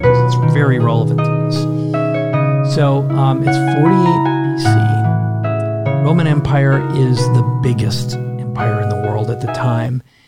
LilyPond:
\new Staff \with { instrumentName = "Harp" } { \time 6/8 \key b \major \tempo 4. = 51 << { <b' cis'' dis''>4. dis''4 e''16 cis''16 | dis''4. fis''16 gis''16 b''16 ais''16 gis''8 | fis''4 e''8 cis''4 ais'8 | b'4. <dis'' fis''>4 <e'' gis''>8 | } \\ { <b, fis cis' dis' fis'>8 dis8 gis'8 dis'8 gis'8 cis'8 | cis8 cis'8 e'8 cis''8 e'8 fis'8 | a,8 e8 <cis' gis'>8 cis8 e8 <dis' fis'>8 | b,8 gis8 fis'8 gis'8 fis'8 dis'8 | } >> }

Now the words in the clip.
because it's very relevant to this. So um, it's 48 BC. Roman Empire is the biggest empire in the world at the time